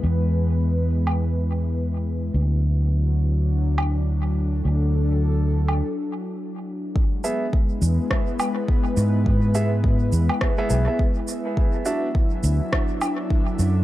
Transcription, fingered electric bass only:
X:1
M:4/4
L:1/8
Q:"Swing 16ths" 1/4=104
K:Emix
V:1 name="Fingered electric bass" clef=bass
E,,8 | D,,8 | D,,4 z4 | z3 E,, z3 G,,- |
G,,3 E,, z B,,, z2 | z3 D,, z3 F,, |]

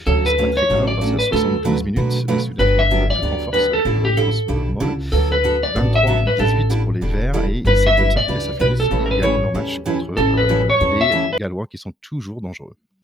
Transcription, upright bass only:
X:1
M:4/4
L:1/8
Q:"Swing" 1/4=190
K:D
V:1 name="Upright bass" clef=bass
D,,4 A,,,4 | D,,4 B,,4 | G,,,4 D,,4 | A,,,4 B,,,2 C,,2 |
D,,4 A,,,4 | A,,,4 E,,,4 | G,,,4 C,,2 B,,,2 | A,,,4 E,,4 |
A,,,4 E,,4 |]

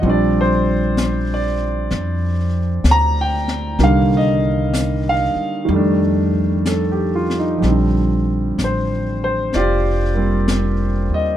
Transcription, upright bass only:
X:1
M:4/4
L:1/8
Q:"Swing" 1/4=63
K:Bb
V:1 name="Upright bass" clef=bass
B,,,4 F,,2 D,,2 | C,,3 z F,,4 | B,,,2 A,,,2 F,,,3 E,, |]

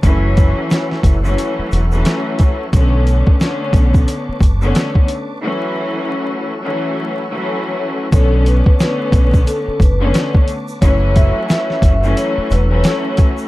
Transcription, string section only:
X:1
M:4/4
L:1/16
Q:"Swing 16ths" 1/4=89
K:Bm
V:1 name="String section"
[E,F,A,C]6 z [E,F,A,C]4 [E,F,A,C]4- [E,F,A,C] | [D,A,B,C]4 [D,A,B,C]6 z [D,A,B,C]3 z2 | [E,F,A,C]6 z [E,F,A,C]4 [E,F,A,C]4- [E,F,A,C] | [D,A,B,C]4 [D,A,B,C]6 z [D,A,B,C]3 z2 |
[E,F,A,C]6 z [E,F,A,C]4 [E,F,A,C]4- [E,F,A,C] |]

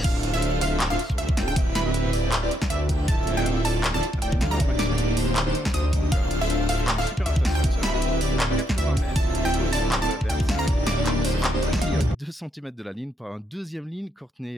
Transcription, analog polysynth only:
X:1
M:4/4
L:1/16
Q:"Swing 16ths" 1/4=158
K:Ddor
V:1 name="Analog polysynth"
[DFAcf]3 [DFAcf]3 [DFAce]2 z [DFAce] z2 [DFAce] z [DFAcg]2 | [CEGBe]3 [CEGBe]3 [CEGBd]2 z [CEGBd] z2 [CEGBd] z [CEGBg]2 | [CEFAe]3 [CEFAe]3 [CEFAd]2 z [CEFAd] z2 [CEFAd] z [CEFAf]2 | [_B,D_EGd]3 [B,DEGd]3 [B,DEGc]2 z [B,DEGc] z2 [B,DEGc] z [B,DEG_e]2 |
[DFAcf]3 [DFAcf]3 [DFAce]2 z [DFAce] z2 [DFAce] z [DFAcg]2 | [CEGBe]3 [CEGBe]3 [CEGBd]2 z [CEGBd] z2 [CEGBd] z [CEGBg]2 | [CEFAe]3 [CEFAe]3 [CEFAd]2 z [CEFAd] z2 [CEFAd] z [CEFAf]2 | [_B,D_EGd]3 [B,DEGd]3 [B,DEGc]2 z [B,DEGc] [B,DEG_e]3 [B,DEGd]2 z |]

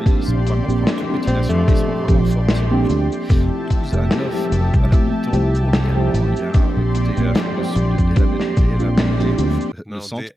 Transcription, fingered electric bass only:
X:1
M:4/4
L:1/16
Q:"Swing 16ths" 1/4=74
K:Bblyd
V:1 name="Fingered electric bass" clef=bass
z B,,,2 B,,, z2 B,,, F,, z2 B,,,4 D,, z | F,,, z2 F,,, z2 F,,, C,, z2 C,,4 A,,, z | z B,,,2 B,,, z2 B,,, F,, z2 B,,,4 D,, z |]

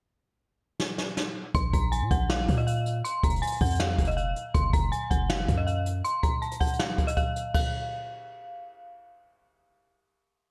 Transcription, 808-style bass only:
X:1
M:4/4
L:1/16
Q:1/4=160
K:Gblyd
V:1 name="808-style bass" clef=bass
z16 | B,,,2 B,,,3 B,, B,,,4 B,,6 | z2 F,,,2 z2 F,,4 F,,,4 z2 | G,,,2 G,,,2 z2 G,,,4 G,,6 |
z16 | z16 | z16 |]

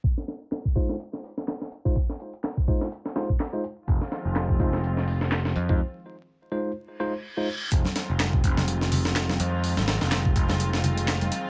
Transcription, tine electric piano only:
X:1
M:4/4
L:1/16
Q:"Swing 16ths" 1/4=125
K:Fm
V:1 name="Tine electric piano"
z6 [A,EFc]2 z6 z [A,EFc] | z6 [A,EFc]2 z2 [A,EFc] z2 [A,EFc] z2 | z6 [A,EFc]2 z6 z [A,EFc] | z6 [A,EFc]2 z2 [A,EFc] z2 [A,EFc] z2 |
z16 | z16 |]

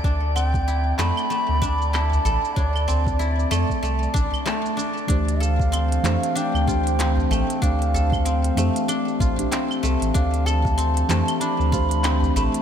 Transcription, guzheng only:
X:1
M:4/4
L:1/16
Q:"Swing 16ths" 1/4=95
K:Ddor
V:1 name="Guzheng"
D z C2 E z A,2 A,2 D z E z A z | D z C2 E z A,2 A,2 D2 A, z D2 | D2 A2 C2 A, z D2 F2 C2 A, z | D2 A2 C2 A, z D2 F2 C2 A, z |
D2 A2 C2 A, z D2 F2 C2 A, z |]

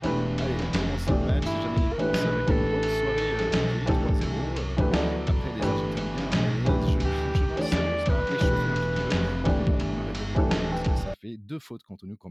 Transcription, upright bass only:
X:1
M:4/4
L:1/16
Q:"Swing 16ths" 1/4=86
K:Gmix
V:1 name="Upright bass" clef=bass
E,,,4 F,,,3 z G,,,4 B,,,2 A,,,2- | A,,,4 B,,,3 z C,,4 D,,4 | G,,,4 B,,,3 z D,,4 E,,3 z | E,,,4 F,,,3 z G,,,4 _E,,,4 |]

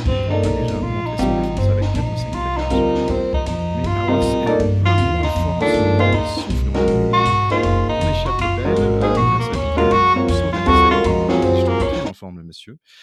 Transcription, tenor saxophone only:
X:1
M:4/4
L:1/8
Q:"Swing" 1/4=158
K:Eblyd
V:1 name="Tenor saxophone"
C E E2 F E3 | C E E2 F E3 | C E E2 F E3 | z F2 E2 D2 F |
E z4 _G2 F- | F E2 _G F z2 _A | _G B, _D F G B, D F | _G F E _D C B, D E |]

